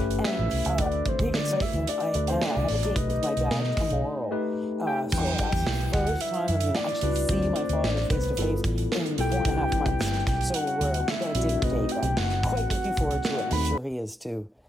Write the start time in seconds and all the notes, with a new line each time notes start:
Already playing: G1 A3 C#4 G4 B4
0.10 closed hi-hat
0.24 E5, snare
0.39 A1
0.51 C2, open hi-hat
0.65 C#2, closed hi-hat
0.78 D2 A3 D4 F#4 B4 D5, kick, closed hi-hat
0.92 closed hi-hat
1.05 C5, kick, closed hi-hat
1.19 D2, kick, closed hi-hat
1.33 D3 D5, snare
1.48 closed hi-hat
1.60 E5, kick, snare, open hi-hat
1.73 D2, closed hi-hat
1.87 D5, closed hi-hat
2.00 closed hi-hat
2.14 D2 A3 D4 F#4 B4, closed hi-hat
2.27 C5, closed hi-hat
2.42 D5, snare
2.56 C2
2.68 A1, open hi-hat
2.83 A#1 D5, closed hi-hat
2.95 B1 A3 D#4 G4 B4 D#5, kick, closed hi-hat
3.10 closed hi-hat
3.23 closed hi-hat
3.36 B1, closed hi-hat
3.50 B2, snare
3.64 snare
3.77 kick, snare, open hi-hat
3.90 B1, closed hi-hat
4.31 A3 D#4 G4 B4
4.87 G5
5.12 E2 F#3 D4 E4 B4 G5, kick, crash
5.19 G3
5.26 closed hi-hat
5.39 kick, closed hi-hat
5.52 E2, kick, closed hi-hat
5.66 B1, snare
5.80 closed hi-hat
5.93 D2 F#5, kick, snare, closed hi-hat
6.07 closed hi-hat
6.21 E5, closed hi-hat
6.34 closed hi-hat
6.48 F#2, closed hi-hat
6.60 closed hi-hat
6.75 D5, snare
6.89 closed hi-hat
7.01 C#2 G3 D4 E4 F#4 B4, closed hi-hat
7.16 closed hi-hat
7.29 D2 A3 C4 D4 F4 C5 D5, kick, closed hi-hat
7.42 closed hi-hat
7.56 closed hi-hat
7.69 D2, closed hi-hat
7.83 A1, snare
7.97 snare, closed hi-hat
8.10 C2 B4, kick, closed hi-hat
8.23 closed hi-hat
8.37 G1 G3 B3 E4 F4 A4, closed hi-hat
8.64 A1, kick, closed hi-hat
8.78 closed hi-hat
8.92 snare
9.06 closed hi-hat
9.18 B1 G3 B3 E4 F4 A4 G5, closed hi-hat
9.32 closed hi-hat
9.45 C2 G3 C4 D4 E4 A4, kick, closed hi-hat
9.53 B4
9.72 kick, closed hi-hat
9.86 C2, kick, closed hi-hat
10.00 G1, snare
10.14 snare, closed hi-hat
10.27 B1 G5, kick, snare, closed hi-hat
10.41 closed hi-hat
10.54 F#5, closed hi-hat
10.67 closed hi-hat
10.81 D2, closed hi-hat
10.94 closed hi-hat
11.08 E5, snare
11.22 closed hi-hat
11.34 A#1 G3 C4 D4 E4 F#4, closed hi-hat
11.49 closed hi-hat
11.62 B1 A3 C4 D#4 F#4 B4 D#5, kick, closed hi-hat
11.89 G5, closed hi-hat
12.02 B1, closed hi-hat
12.17 F#1 F#5, snare
12.30 snare, closed hi-hat
12.43 A1, kick, closed hi-hat
12.57 closed hi-hat
12.70 kick, closed hi-hat
12.84 closed hi-hat
12.97 C2, kick, closed hi-hat
13.11 closed hi-hat
13.25 snare
13.38 closed hi-hat
13.51 D#2 A3 C4 D#4 F#4 B4 B5, open hi-hat
13.65 closed hi-hat